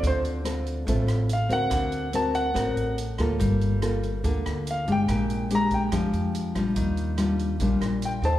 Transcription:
<<
  \new Staff \with { instrumentName = "Grand piano" } { \time 4/4 \key d \phrygian \tempo 4 = 143 c''8 r2 r8 f''8 fis''8~ | fis''4 a''8 fis''4. r4 | r2. f''8 g''8~ | g''4 bes''8 g''4. r4 |
r2. g''8 a''8 | }
  \new Staff \with { instrumentName = "Nylon-string guitar" } { \time 4/4 \key d \phrygian << { <c' f' a'>4 <c' f' a'>4 <c' f' a'>4 r8 <c' fis' bes'>8~ | <c' fis' bes'>4 <c' fis' bes'>4 <c' fis' bes'>4 r8 <bes f' a'>8~ | <bes f' a'>4 <bes f' a'>8 r8 <bes f' a'>4. <aes d' g'>8~ | <aes d' g'>4 <aes d' g'>4 <aes d' g'>4. <g d' f'>8~ |
<g d' f'>4 <g d' f'>4 <g d' f'>4. <ees' a' c''>8 | } \\ { d2 a,2 | d2 a,2 | g2 d2 | bes,2 f2 |
ees2 bes,2 | } >> }
  \new Staff \with { instrumentName = "Upright bass" } { \clef bass \time 4/4 \key d \phrygian d,2 a,,8 a,,4 d,8 | d,2 a,,8 a,,4 d,8 | g,,2 d,8 d,4 g,,8 | bes,,2 f,8 f,4 bes,,8 |
ees,2 bes,,8 bes,,4 ees,8 | }
  \new DrumStaff \with { instrumentName = "Drums" } \drummode { \time 4/4 <hh bd>8 hh8 <hh ss>8 hh8 <hh bd>8 <hh ss>8 hh8 hh8 | <hh bd ss>8 hh8 hh8 hh8 <hh bd ss>8 hh8 hh8 <hh ss>8 | <hh bd>8 hh8 <hh ss>8 hh8 <hh bd>8 <hh ss>8 hh8 hh8 | <hh bd ss>8 hh8 hh8 <hh bd>8 <hh bd ss>8 hh8 hh8 <hh bd ss>8 |
<hh bd>8 hh8 <hh ss>8 hh8 <hh bd>8 <hh ss>8 hh8 hh8 | }
>>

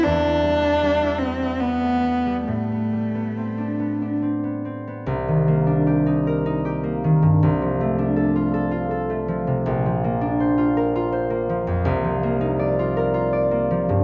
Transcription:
<<
  \new Staff \with { instrumentName = "Cello" } { \time 3/4 \key a \minor \tempo 4 = 78 d'4. c'8 b4 | a2 r4 | \key c \dorian r2. | r2. |
r2. | r2. | }
  \new Staff \with { instrumentName = "Harp" } { \time 3/4 \key a \minor <e, b d' e'>16 b16 g16 b16 g16 e'16 b16 e'16 b16 a16 b16 g16 | a,16 b16 g16 b16 c'16 d'16 b16 d'16 c'16 b16 c'16 b16 | \key c \dorian c,16 ees16 bes16 d'16 g'16 ees'16 bes'16 ees'16 g'16 bes16 ees16 g,16 | c,16 f16 a16 d'16 a'16 f'16 a'16 f'16 a'16 a16 f16 c16 |
bes,,16 f16 bes16 d'16 c''16 f'16 bes'16 f'16 c''16 bes16 f16 f,16 | c,16 f16 bes16 ees'16 d''16 f'16 bes'16 f'16 d''16 bes16 f16 g,16 | }
>>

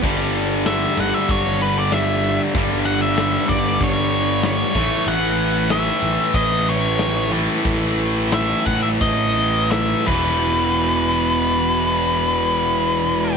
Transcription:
<<
  \new Staff \with { instrumentName = "Lead electric guitar" } { \time 4/4 \key a \lydian \tempo 4 = 94 r4 e''8 fis''16 e''16 cis''8 b'16 d''16 e''8. r16 | r8 fis''16 e''8. d''8 cis''4 cis''4 | fis''4 e''4 dis''8 cis''4 r8 | r4 e''8 fis''16 e''16 dis''4 e''8 b'8~ |
b'1 | }
  \new Staff \with { instrumentName = "Distorted electric guitar" } { \clef bass \time 4/4 \key a \lydian <g, d g>1 | <g, d g>2.~ <g, d g>8 <a, e a>8~ | <a, e a>2.~ <a, e a>8 <a, e a>8~ | <a, e a>2.~ <a, e a>8 <e, b, e>8~ |
<e, b, e>1 | }
  \new Staff \with { instrumentName = "Picked electric bass" } { \clef bass \time 4/4 \key a \lydian g,,4. g,,16 r16 g,,2 | g,,4. g,,8 g,,4. a,,16 r16 | a,,4. a,,16 r16 a,,2 | a,,4. a,,8 a,,4. e,,8~ |
e,,1 | }
  \new DrumStaff \with { instrumentName = "Drums" } \drummode { \time 4/4 <cymc bd>8 cymr8 <cymr sn>8 cymr8 <bd cymr>8 cymr8 <cymr sn>8 cymr8 | <bd cymr>8 cymr8 <cymr sn>8 <bd cymr>8 <bd cymr>8 cymr8 <cymr sn>8 <bd cymr>8 | cymr8 cymr8 <cymr sn>8 cymr8 <bd cymr>8 cymr8 <cymr sn>8 cymr8 | <bd cymr>8 cymr8 <cymr sn>8 <bd cymr>8 <bd cymr>8 cymr8 <cymr sn>8 <cymc bd>8 |
r4 r4 r4 r4 | }
>>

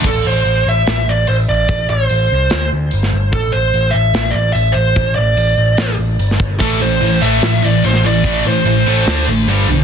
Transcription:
<<
  \new Staff \with { instrumentName = "Lead electric guitar" } { \time 4/4 \key a \minor \tempo 4 = 146 a'8 c''4 e''4 d''8 c''8 d''8~ | d''8 c''2 r4. | a'8 c''4 e''4 d''8 e''8 c''8~ | c''8 d''2 r4. |
a'8 c''4 e''4 d''8 c''8 d''8~ | d''8 c''2 r4. | }
  \new Staff \with { instrumentName = "Distorted electric guitar" } { \clef bass \time 4/4 \key a \minor r1 | r1 | r1 | r1 |
<a, e a>8 <a, e>8 <a, e>8 <a, e a>8 <a, e>8 <a, e>8 <a, e>8 <a, e>8 | <a, e a>8 <a, e>8 <a, e>8 <a, e a>8 <d a d'>8 <d a>8 <g, d g>8 <g, d>8 | }
  \new Staff \with { instrumentName = "Distorted electric guitar" } { \clef bass \time 4/4 \key a \minor r1 | r1 | r1 | r1 |
<a, e a>8 <a, e>8 <a, e>8 <a, e a>8 <a, e>8 <a, e>8 <a, e>8 <a, e>8 | <a, e a>8 <a, e>8 <a, e>8 <a, e a>8 <d a d'>8 <d a>8 <g, d g>8 <g, d>8 | }
  \new Staff \with { instrumentName = "Picked electric bass" } { \clef bass \time 4/4 \key a \minor a,,8 a,,8 a,,8 a,,8 a,,8 a,,8 a,,8 a,,8 | a,,8 a,,8 a,,8 c,8 d,8 d,8 g,,8 g,,8 | a,,8 a,,8 a,,8 a,,8 a,,8 a,,8 a,,8 a,,8 | a,,8 a,,8 a,,8 a,,8 a,,8 a,,8 g,,8 g,,8 |
a,,8 a,,8 a,,8 a,,8 a,,8 a,,8 a,,8 a,,8 | a,,8 a,,8 a,,8 a,,8 d,8 a,,8 g,,8 b,,8 | }
  \new DrumStaff \with { instrumentName = "Drums" } \drummode { \time 4/4 <cymc bd>4 hho4 <hho sn>4 hho4 | <hho bd>4 hho4 <hho sn>4 hho16 sn8. | <hho bd>4 hho4 <hho sn>4 hho4 | <hho bd>4 hho4 <hho sn>4 hho16 sn16 bd8 |
<hho bd>4 hho4 <hho sn>4 hho16 sn8. | <hho bd>4 hho4 <hho sn>4 hho4 | }
>>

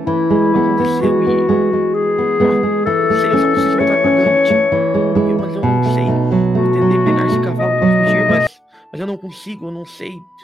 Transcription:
<<
  \new Staff \with { instrumentName = "Clarinet" } { \time 3/4 \key e \major \tempo 4 = 65 e'4 fis'4 gis'4 | a'4 cis''4. r8 | r4 fis'4 dis''4 | }
  \new Staff \with { instrumentName = "Nylon-string guitar" } { \time 3/4 \key e \major e16 gis16 <gis b>16 b16 gis16 b16 <gis b>16 gis8 b16 <gis b>16 gis16 | e16 a16 <a cis'>16 cis'16 a16 cis'16 <a cis'>16 a16 e16 gis16 <gis e'>16 e'16 | b,16 a16 <a dis'>16 fis16 a16 fis16 <a dis'>16 a8 fis16 <a dis'>16 a16 | }
>>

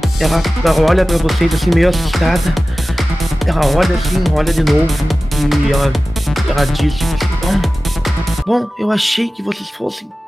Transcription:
<<
  \new Staff \with { instrumentName = "Acid bass" } { \clef bass \time 4/4 \key d \dorian \tempo 4 = 142 e16 r16 e16 d16 f16 b16 e16 d16 e16 r16 e16 e16 f16 e16 e16 d16 | e16 r16 e16 d16 f16 b16 e16 d16 e16 r16 e16 e16 f16 e16 e16 d16 | d16 r16 d16 cis16 e16 a16 d16 cis16 d16 r16 d16 d16 e16 d16 d16 cis16 | d16 r16 d16 cis16 e16 a16 d16 cis16 d16 r16 a16 d16 fis16 e'16 d16 d16 |
e16 r16 e16 d16 f16 e16 e16 d16 e16 r16 e16 e16 f16 e16 e16 d16 | }
  \new Staff \with { instrumentName = "Analog synth bass" } { \clef bass \time 4/4 \key d \dorian r16 e,,16 e,,16 e,,16 r16 e,,16 e,,16 e,,16 r16 e,,16 e,,16 e,,16 r16 a,,16 a,,16 a,,16 | r16 e,,16 e,,16 e,,16 r16 e,,16 e,,16 d,,16 r16 b,,16 b,,16 b,,16 r16 e,,16 e,,16 e,,16 | r16 d,,16 d,,16 d,,16 r16 d,,16 d,,16 d,,16 r16 d,,16 d,,16 d,,16 r16 fis,,16 fis,,16 fis,,16 | r16 d,,16 d,,16 d,,16 r16 d,,16 d,,16 a,,16 r16 a,,16 a,,16 a,,16 r16 d,,16 d,,16 d,,16 |
r16 e,,16 e,,16 e,,16 r16 e,,16 e,,16 e,,16 r16 e,,16 e,,16 e,,16 r16 a,,16 a,,16 a,,16 | }
  \new DrumStaff \with { instrumentName = "Drums" } \drummode { \time 4/4 <cymc hh bd>16 hh16 hho16 hh16 <hc hh bd>16 hh16 hho16 hh16 <hh bd>16 hh16 hho16 hh16 <hc hh bd>16 hh16 hho16 hh16 | <hh bd>16 hh16 hho16 hh16 <hc hh bd>16 hh16 hho16 hh16 <hh bd>16 hh16 hho16 hh16 <hc hh bd>16 hh16 hho16 hh16 | <hh bd>16 hh16 hho16 hh16 <hc hh bd>16 hh16 hho16 hh16 <hh bd>16 hh16 hho16 hh16 <hc hh bd>16 hh16 hho16 hh16 | <hh bd>16 hh16 hho16 hh16 <hc hh bd>16 hh16 hho16 hh16 <hh bd>16 hh16 hho16 hh16 <hc hh bd>16 hh16 hho16 hh16 |
<hh bd>16 hh16 hho16 hh16 <hc hh bd>16 hh16 hho16 hh16 <hh bd>16 hh16 hho16 hh16 <hc hh bd>16 hh16 hho16 hh16 | }
>>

